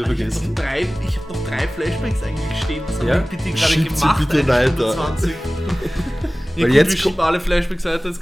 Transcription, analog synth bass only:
\new Staff \with { instrumentName = "Analog synth bass" } { \clef bass \time 4/4 \key a \lydian \tempo 4 = 117 r16 a,,16 a,,16 a,,16 r8 a,,16 a,,16 r8 a,,16 a,16 r8 a,,16 a,,16 | r16 a,,16 a,,16 a,,16 r8 a,,16 a,,16 r8 a,,16 a,16 r8 a,,16 a,,16 | r16 e,,16 e,,16 e,,16 r8 e,,16 e,,16 r8 e,,16 e,16 r8 e,,16 e,,16 | r16 e,,16 e,,16 e,,16 r8 e,,16 e,,16 r8 e,,16 e,16 r8 e,,16 e,,16 | }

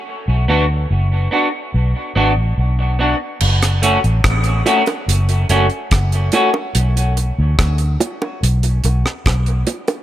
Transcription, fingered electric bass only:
\new Staff \with { instrumentName = "Fingered electric bass" } { \clef bass \time 4/4 \key fis \minor \tempo 4 = 72 r16 b,,16 d,8 fis,,8 r8 b,,16 r16 gis,,16 a,,16 b,,8. r16 | fis,,8. a,,16 a,,8 r8 fis,,8 fis,,16 r16 fis,,8 r8 | b,,8. d,16 d,8 r8 b,,8 b,,16 r16 b,,8 r8 | }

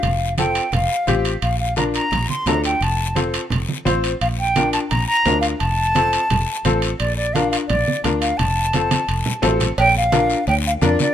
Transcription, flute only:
\new Staff \with { instrumentName = "Flute" } { \time 4/4 \key bes \major \tempo 4 = 172 f''4 g''4 f''4. r8 | f''8 f''8 bes''8 bes''4 c'''8 bes''8 g''8 | a''4 r2. | f''8 g''4 a''8 bes''8 bes''4 f''8 |
a''2.~ a''8 r8 | d''8 d''8 f''8 f''8 d''4 r8 f''8 | a''2. r4 | g''8 f''4. g''8 f''8 d''8 d''8 | }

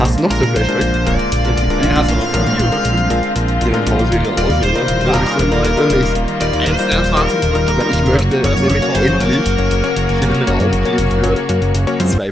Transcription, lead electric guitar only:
\new Staff \with { instrumentName = "Lead electric guitar" } { \time 4/4 \key ees \major \tempo 4 = 118 r8 bes'8 c''4 d''4 d''4 | f''8 f''2 r4. | r8 d''8 c''4 bes'4 bes'4 | r8 d''8 c''4 bes'4 bes'4 |
r8 des''4 c''8 bes'2~ | bes'2. r4 | }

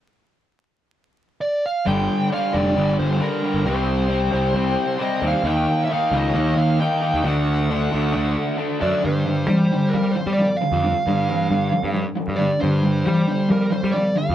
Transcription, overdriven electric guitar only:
\new Staff \with { instrumentName = "Overdriven electric guitar" } { \clef bass \time 4/4 \key g \minor \tempo 4 = 134 r1 | <g, d g>4 <g, d g>8 <g, d g>8 <g, d g>4 <g, d g>8 <g, d g>8 | <c g c'>4 <c g c'>8 <c g c'>8 <c g c'>4 <c g c'>8 <c g c'>8 | <ees bes ees'>4 <ees bes ees'>8 <ees bes ees'>8 <ees bes ees'>4 <ees bes ees'>8 <ees bes ees'>8 |
<d a d'>4 <d a d'>8 <d a d'>8 <d a d'>4 <d a d'>8 <d a d'>8 | <g, d>8 <g, d>8 <g, e>8 <g, d>8 <g, f>8 <g, f>8 <g, f>8 <g, d>8 | <g, d>8 <g, d>8 <g, e>8 <g, d>8 <g, f>8 <g, f>8 <g, f>8 <g, d>8 | <g, d>8 <g, d>8 <g, e>8 <g, d>8 <g, f>8 <g, f>8 <g, f>8 <g, d>8 | }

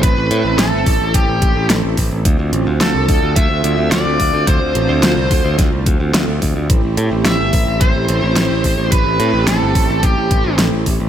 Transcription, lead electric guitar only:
\new Staff \with { instrumentName = "Lead electric guitar" } { \time 4/4 \key a \minor \tempo 4 = 108 b'4 a'4 g'4 r4 | r4 a'4 e''4 d''4 | c''2 r2 | r4 e''4 c''2 |
b'4 a'4 g'4 r4 | }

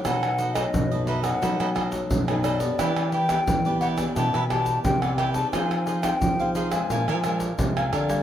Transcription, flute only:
\new Staff \with { instrumentName = "Flute" } { \time 4/4 \key e \minor \tempo 4 = 88 fis''8. dis''8. e''16 fis''4 r8. d''8~ | d''8 g''4 fis''8 a''8 a''8 g''16 fis''16 g''16 a''16 | aes''8. g''8. f''16 aes''4 r8. d''8 | }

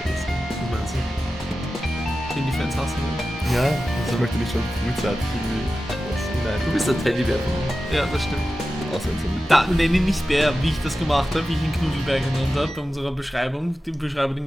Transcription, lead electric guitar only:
\new Staff \with { instrumentName = "Lead electric guitar" } { \time 4/4 \key ees \lydian \tempo 4 = 133 ees''8 f''2. r8 | g''8 a''8 a''8 g''4. g''4 | f''8 d''4 r2 r8 | r4 c''8 d''4 d''4 c''8~ |
c''4 ees''8 f''8 g''4. r8 | r1 | r1 | r1 | }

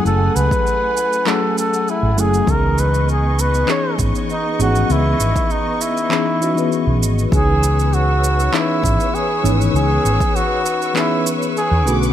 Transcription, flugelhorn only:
\new Staff \with { instrumentName = "Flugelhorn" } { \time 4/4 \key cis \minor \tempo 4 = 99 a'8 b'4. a'8 a'8 e'8 gis'8 | ais'8 b'8 gis'8 b'8 cis''8 r8 dis'8 fis'8 | e'4 dis'8 e'2 r8 | gis'4 fis'4 e'4 gis'8. r16 |
gis'4 fis'4 e'8 r8 gis'8. r16 | }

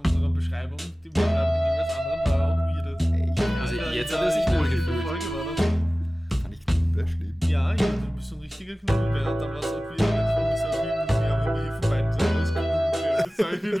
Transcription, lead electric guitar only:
\new Staff \with { instrumentName = "Lead electric guitar" } { \time 12/8 \key a \major \tempo 4. = 54 r4. e''2. b'8 d''8 e''8 | b'8 e'4 r1 r8 | r4. e''2. b'8 e''8 e''8 | }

